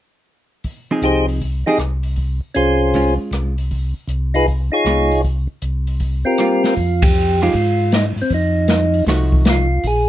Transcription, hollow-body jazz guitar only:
0, 0, Header, 1, 2, 480
1, 0, Start_track
1, 0, Key_signature, -4, "minor"
1, 0, Tempo, 382897
1, 801, Time_signature, 4, 2, 24, 8
1, 12640, End_track
2, 0, Start_track
2, 0, Title_t, "Hollow-body jazz guitar"
2, 0, Program_c, 0, 26
2, 1141, Note_on_c, 0, 53, 47
2, 1142, Note_on_c, 0, 60, 47
2, 1149, Note_on_c, 0, 63, 49
2, 1156, Note_on_c, 0, 68, 53
2, 1741, Note_off_c, 0, 53, 0
2, 1742, Note_off_c, 0, 60, 0
2, 1745, Note_off_c, 0, 63, 0
2, 1749, Note_off_c, 0, 68, 0
2, 2096, Note_on_c, 0, 53, 45
2, 2103, Note_on_c, 0, 60, 56
2, 2111, Note_on_c, 0, 63, 49
2, 2119, Note_on_c, 0, 68, 56
2, 2235, Note_off_c, 0, 53, 0
2, 2239, Note_off_c, 0, 60, 0
2, 2243, Note_off_c, 0, 63, 0
2, 2247, Note_off_c, 0, 68, 0
2, 3697, Note_on_c, 0, 56, 46
2, 3708, Note_on_c, 0, 61, 51
2, 3711, Note_on_c, 0, 65, 53
2, 4427, Note_off_c, 0, 56, 0
2, 4432, Note_off_c, 0, 61, 0
2, 4433, Note_off_c, 0, 65, 0
2, 6104, Note_on_c, 0, 56, 48
2, 6105, Note_on_c, 0, 59, 48
2, 6123, Note_on_c, 0, 65, 52
2, 6382, Note_off_c, 0, 56, 0
2, 6383, Note_off_c, 0, 59, 0
2, 6392, Note_off_c, 0, 65, 0
2, 8023, Note_on_c, 0, 55, 39
2, 8027, Note_on_c, 0, 58, 50
2, 8032, Note_on_c, 0, 65, 45
2, 8301, Note_off_c, 0, 55, 0
2, 8304, Note_off_c, 0, 58, 0
2, 8306, Note_off_c, 0, 65, 0
2, 9301, Note_on_c, 0, 53, 52
2, 9306, Note_on_c, 0, 56, 54
2, 9310, Note_on_c, 0, 63, 54
2, 9313, Note_on_c, 0, 67, 52
2, 9440, Note_off_c, 0, 53, 0
2, 9442, Note_off_c, 0, 56, 0
2, 9444, Note_off_c, 0, 63, 0
2, 9446, Note_off_c, 0, 67, 0
2, 11385, Note_on_c, 0, 53, 49
2, 11386, Note_on_c, 0, 57, 58
2, 11393, Note_on_c, 0, 63, 51
2, 11395, Note_on_c, 0, 66, 54
2, 12108, Note_off_c, 0, 53, 0
2, 12108, Note_off_c, 0, 57, 0
2, 12112, Note_off_c, 0, 63, 0
2, 12113, Note_off_c, 0, 66, 0
2, 12640, End_track
0, 0, End_of_file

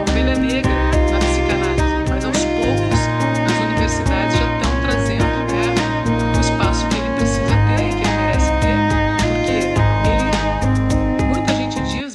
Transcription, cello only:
0, 0, Header, 1, 2, 480
1, 0, Start_track
1, 0, Key_signature, -4, "major"
1, 0, Tempo, 570885
1, 534, Time_signature, 4, 2, 24, 8
1, 10094, End_track
2, 0, Start_track
2, 0, Title_t, "Cello"
2, 0, Program_c, 0, 42
2, 62, Note_on_c, 0, 60, 93
2, 504, Note_off_c, 0, 60, 0
2, 551, Note_on_c, 0, 63, 98
2, 789, Note_on_c, 0, 65, 105
2, 802, Note_off_c, 0, 63, 0
2, 1506, Note_on_c, 0, 63, 92
2, 1519, Note_off_c, 0, 65, 0
2, 1738, Note_off_c, 0, 63, 0
2, 1758, Note_on_c, 0, 60, 93
2, 1995, Note_on_c, 0, 65, 101
2, 2008, Note_off_c, 0, 60, 0
2, 2469, Note_on_c, 0, 63, 98
2, 2482, Note_off_c, 0, 65, 0
2, 3418, Note_off_c, 0, 63, 0
2, 3424, Note_on_c, 0, 63, 98
2, 3862, Note_off_c, 0, 63, 0
2, 3915, Note_on_c, 0, 61, 97
2, 4348, Note_off_c, 0, 61, 0
2, 4389, Note_on_c, 0, 63, 84
2, 4602, Note_off_c, 0, 63, 0
2, 4623, Note_on_c, 0, 65, 99
2, 4868, Note_on_c, 0, 63, 102
2, 4881, Note_off_c, 0, 65, 0
2, 5097, Note_off_c, 0, 63, 0
2, 5111, Note_on_c, 0, 63, 102
2, 5758, Note_off_c, 0, 63, 0
2, 5758, Note_on_c, 0, 63, 62
2, 5835, Note_on_c, 0, 61, 101
2, 5848, Note_off_c, 0, 63, 0
2, 6311, Note_on_c, 0, 63, 99
2, 6323, Note_off_c, 0, 61, 0
2, 6545, Note_on_c, 0, 65, 93
2, 6558, Note_off_c, 0, 63, 0
2, 6790, Note_on_c, 0, 63, 104
2, 6802, Note_off_c, 0, 65, 0
2, 7018, Note_off_c, 0, 63, 0
2, 7038, Note_on_c, 0, 63, 101
2, 7760, Note_on_c, 0, 65, 105
2, 7772, Note_off_c, 0, 63, 0
2, 8233, Note_on_c, 0, 63, 99
2, 8245, Note_off_c, 0, 65, 0
2, 8955, Note_on_c, 0, 60, 85
2, 8967, Note_off_c, 0, 63, 0
2, 9904, Note_off_c, 0, 60, 0
2, 10094, End_track
0, 0, End_of_file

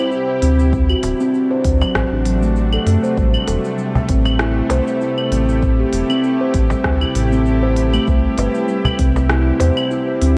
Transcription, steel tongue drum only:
0, 0, Header, 1, 2, 480
1, 0, Start_track
1, 0, Tempo, 612245
1, 570, Time_signature, 4, 2, 24, 8
1, 8131, End_track
2, 0, Start_track
2, 0, Title_t, "Steel tongue drum"
2, 0, Program_c, 0, 114
2, 88, Note_on_c, 0, 64, 76
2, 318, Note_off_c, 0, 64, 0
2, 332, Note_on_c, 0, 60, 93
2, 571, Note_off_c, 0, 60, 0
2, 704, Note_on_c, 0, 66, 75
2, 930, Note_off_c, 0, 66, 0
2, 944, Note_on_c, 0, 60, 101
2, 1005, Note_off_c, 0, 60, 0
2, 1182, Note_on_c, 0, 72, 95
2, 1409, Note_off_c, 0, 72, 0
2, 1423, Note_on_c, 0, 54, 71
2, 1525, Note_off_c, 0, 54, 0
2, 1665, Note_on_c, 0, 62, 70
2, 1725, Note_off_c, 0, 62, 0
2, 1771, Note_on_c, 0, 54, 73
2, 1890, Note_off_c, 0, 54, 0
2, 1902, Note_on_c, 0, 57, 94
2, 1963, Note_off_c, 0, 57, 0
2, 2143, Note_on_c, 0, 69, 72
2, 2245, Note_off_c, 0, 69, 0
2, 2380, Note_on_c, 0, 72, 70
2, 2483, Note_off_c, 0, 72, 0
2, 2484, Note_on_c, 0, 55, 83
2, 2716, Note_off_c, 0, 55, 0
2, 2725, Note_on_c, 0, 69, 67
2, 2853, Note_off_c, 0, 69, 0
2, 2965, Note_on_c, 0, 55, 76
2, 3094, Note_off_c, 0, 55, 0
2, 3209, Note_on_c, 0, 60, 85
2, 3438, Note_off_c, 0, 60, 0
2, 3449, Note_on_c, 0, 64, 93
2, 3575, Note_off_c, 0, 64, 0
2, 3691, Note_on_c, 0, 72, 100
2, 3817, Note_off_c, 0, 72, 0
2, 3929, Note_on_c, 0, 64, 78
2, 4158, Note_off_c, 0, 64, 0
2, 4171, Note_on_c, 0, 60, 93
2, 4529, Note_off_c, 0, 60, 0
2, 4542, Note_on_c, 0, 67, 72
2, 4769, Note_off_c, 0, 67, 0
2, 4780, Note_on_c, 0, 60, 103
2, 4842, Note_off_c, 0, 60, 0
2, 5024, Note_on_c, 0, 72, 92
2, 5250, Note_off_c, 0, 72, 0
2, 5260, Note_on_c, 0, 55, 71
2, 5363, Note_off_c, 0, 55, 0
2, 5499, Note_on_c, 0, 64, 68
2, 5562, Note_off_c, 0, 64, 0
2, 5738, Note_on_c, 0, 60, 103
2, 5802, Note_off_c, 0, 60, 0
2, 5978, Note_on_c, 0, 72, 98
2, 6207, Note_off_c, 0, 72, 0
2, 6221, Note_on_c, 0, 57, 92
2, 6318, Note_off_c, 0, 57, 0
2, 6329, Note_on_c, 0, 55, 77
2, 6558, Note_off_c, 0, 55, 0
2, 6571, Note_on_c, 0, 71, 72
2, 6696, Note_off_c, 0, 71, 0
2, 6808, Note_on_c, 0, 55, 72
2, 6935, Note_off_c, 0, 55, 0
2, 7051, Note_on_c, 0, 60, 88
2, 7280, Note_off_c, 0, 60, 0
2, 7286, Note_on_c, 0, 64, 95
2, 7414, Note_off_c, 0, 64, 0
2, 7529, Note_on_c, 0, 72, 96
2, 7655, Note_off_c, 0, 72, 0
2, 7768, Note_on_c, 0, 64, 79
2, 7998, Note_off_c, 0, 64, 0
2, 8009, Note_on_c, 0, 60, 94
2, 8131, Note_off_c, 0, 60, 0
2, 8131, End_track
0, 0, End_of_file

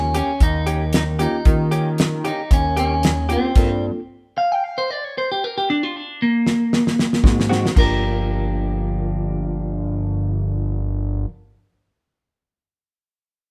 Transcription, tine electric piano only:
0, 0, Header, 1, 2, 480
1, 0, Start_track
1, 0, Key_signature, -2, "minor"
1, 0, Tempo, 525855
1, 1330, Time_signature, 4, 2, 24, 8
1, 12325, End_track
2, 0, Start_track
2, 0, Title_t, "Tine electric piano"
2, 0, Program_c, 0, 4
2, 0, Note_on_c, 0, 58, 66
2, 0, Note_on_c, 0, 61, 57
2, 0, Note_on_c, 0, 65, 61
2, 0, Note_on_c, 0, 67, 74
2, 135, Note_off_c, 0, 61, 0
2, 137, Note_off_c, 0, 58, 0
2, 138, Note_off_c, 0, 65, 0
2, 140, Note_off_c, 0, 67, 0
2, 1091, Note_on_c, 0, 58, 76
2, 1091, Note_on_c, 0, 61, 73
2, 1095, Note_on_c, 0, 65, 67
2, 1095, Note_on_c, 0, 67, 84
2, 1275, Note_off_c, 0, 58, 0
2, 1275, Note_off_c, 0, 61, 0
2, 1277, Note_off_c, 0, 65, 0
2, 1277, Note_off_c, 0, 67, 0
2, 1332, Note_on_c, 0, 58, 63
2, 1336, Note_on_c, 0, 61, 60
2, 1337, Note_on_c, 0, 65, 60
2, 1341, Note_on_c, 0, 67, 77
2, 2058, Note_off_c, 0, 58, 0
2, 2060, Note_off_c, 0, 61, 0
2, 2061, Note_off_c, 0, 65, 0
2, 2063, Note_off_c, 0, 67, 0
2, 3009, Note_on_c, 0, 58, 77
2, 3012, Note_on_c, 0, 61, 69
2, 3012, Note_on_c, 0, 65, 66
2, 3016, Note_on_c, 0, 67, 77
2, 3195, Note_off_c, 0, 58, 0
2, 3196, Note_off_c, 0, 61, 0
2, 3196, Note_off_c, 0, 65, 0
2, 3198, Note_off_c, 0, 67, 0
2, 3251, Note_on_c, 0, 58, 75
2, 3252, Note_on_c, 0, 62, 66
2, 3253, Note_on_c, 0, 65, 66
2, 3258, Note_on_c, 0, 69, 81
2, 3641, Note_off_c, 0, 58, 0
2, 3641, Note_off_c, 0, 62, 0
2, 3642, Note_off_c, 0, 65, 0
2, 3644, Note_off_c, 0, 69, 0
2, 6600, Note_on_c, 0, 58, 80
2, 6602, Note_on_c, 0, 60, 75
2, 6608, Note_on_c, 0, 63, 68
2, 6608, Note_on_c, 0, 66, 79
2, 6801, Note_off_c, 0, 58, 0
2, 6802, Note_off_c, 0, 60, 0
2, 6805, Note_off_c, 0, 63, 0
2, 6805, Note_off_c, 0, 66, 0
2, 6843, Note_on_c, 0, 58, 77
2, 6847, Note_on_c, 0, 60, 80
2, 6850, Note_on_c, 0, 66, 90
2, 6851, Note_on_c, 0, 63, 81
2, 7032, Note_off_c, 0, 58, 0
2, 7035, Note_off_c, 0, 60, 0
2, 7036, Note_off_c, 0, 66, 0
2, 7037, Note_off_c, 0, 63, 0
2, 7075, Note_on_c, 0, 58, 70
2, 7088, Note_on_c, 0, 62, 75
2, 7101, Note_on_c, 0, 65, 68
2, 7109, Note_on_c, 0, 70, 77
2, 10265, Note_off_c, 0, 58, 0
2, 10277, Note_off_c, 0, 62, 0
2, 10291, Note_off_c, 0, 65, 0
2, 10298, Note_off_c, 0, 70, 0
2, 12325, End_track
0, 0, End_of_file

